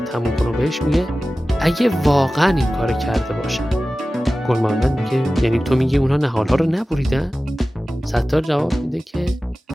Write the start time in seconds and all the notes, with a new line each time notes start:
Already playing: A3 B3 D4 F#4 A4 C#5
0.10 muted clean electric guitar stroke, closed hi-hat
0.25 D2 D4 F#4 A4 C#5, closed hi-hat
0.38 B3, kick, closed hi-hat
0.53 B1 D4 F#4 A4 B4
0.66 muted clean electric guitar stroke, closed hi-hat
0.80 D2 C#4, closed hi-hat
0.93 muted clean electric guitar stroke, kick, snare, clap
1.08 B1 C#4
1.21 F#1 B3, closed hi-hat
1.36 E1, closed hi-hat
1.49 F#1 F#3 A3 C#4 E4 F#4 G#4 A4 C#5 E5, kick, closed hi-hat
1.77 E4 F#4 A4 C#5, muted clean electric guitar stroke, closed hi-hat
1.92 F#2 E4 F#5, closed hi-hat
2.05 F#2 C#4 A5, kick, snare, clap
2.20 muted clean electric guitar stroke, closed hi-hat
2.33 closed hi-hat
2.47 F#1 C#4 G#5, closed hi-hat
2.60 F#1 A3 E4 G#4 A4 C#5 F#5, kick, closed hi-hat
2.75 muted clean electric guitar stroke
2.88 C#2, closed hi-hat
3.03 C#4, closed hi-hat
3.15 E4 G#4 A4 C#5 E5, muted clean electric guitar stroke, kick, snare, clap
3.31 A1
3.43 B1 A3 B3 D4 E4 F#4 A4 C#5, closed hi-hat
3.58 A1 D4, closed hi-hat
3.71 B1 F#4 D5, kick, closed hi-hat
3.99 D4 E4 F#4 A4 C#5, closed hi-hat
4.14 B2, muted clean electric guitar stroke, closed hi-hat
4.26 B2 D4 F#4 A4 D5 F#5, kick, snare, clap
4.55 muted clean electric guitar stroke, closed hi-hat
4.69 A2 D4 F#4 A4 C#5, closed hi-hat
4.82 E2 E3 B3 A4, kick, closed hi-hat
4.97 A2 D4 F#4 A4 B4
5.10 muted clean electric guitar stroke, closed hi-hat
5.25 F#2 C#4, closed hi-hat
5.37 muted clean electric guitar stroke, kick, snare, clap
5.53 E2 C#4, closed hi-hat
5.65 D2 B3, open hi-hat
5.80 E2, closed hi-hat
5.93 F#1 F#4, kick, closed hi-hat
6.21 muted clean electric guitar stroke, closed hi-hat
6.36 F#2 E4, closed hi-hat
6.49 F#2 C#4, kick, snare, clap
6.64 muted clean electric guitar stroke, closed hi-hat
6.77 closed hi-hat
6.92 F#1 C#4, closed hi-hat
7.05 F#1 A3, kick, closed hi-hat
7.20 muted clean electric guitar stroke, closed hi-hat
7.33 C#2, closed hi-hat
7.47 C#4, closed hi-hat
7.59 muted clean electric guitar stroke, kick, snare, clap
7.76 A1
7.88 B1 E4, closed hi-hat
8.03 A1 D4, closed hi-hat
8.16 B1 F#4, kick, closed hi-hat
8.31 closed hi-hat
8.44 E4, closed hi-hat
8.58 B2, muted clean electric guitar stroke, closed hi-hat
8.71 B2 D4, kick, snare, clap
8.99 muted clean electric guitar stroke, closed hi-hat
9.14 D2 D4, closed hi-hat
9.27 B3, kick, closed hi-hat
9.42 B1
9.55 muted clean electric guitar stroke, closed hi-hat
9.69 D2 C#4, closed hi-hat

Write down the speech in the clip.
تموم کنه و بهش میگه اگه واقعا این کار کرده باشن. گل محمد میگه یعنی تو میگی اونها نهالها رو نبریدن؟ ستار جواب میده که